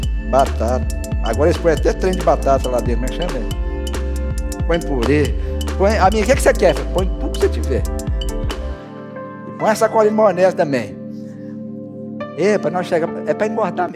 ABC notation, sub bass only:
X:1
M:4/4
L:1/16
Q:"Swing 16ths" 1/4=138
K:Dm
V:1 name="Sub bass" clef=bass
A,,,4 D,,4- D,, z3 E,,2 A,,,2 | A,,,8 G,,,3 E,,,4- E,,, | C,,4 C,,4- C,, z2 G,,,3 F,,2 | D,,8 C,,3 A,,,4- A,,,- |
A,,,4 D,,4- D,, z2 A,,, D,,,2 C,,2 | z16 | z16 | z16 |]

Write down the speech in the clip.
batata. Agora eles põem até trem de batata lá dentro, como é que chama? Põe purê. Põe, a minha, o que, é que você quer? Põe tudo que você tiver. E põe a sacolinha de maionese também. É, para nós chegar, é para engordar.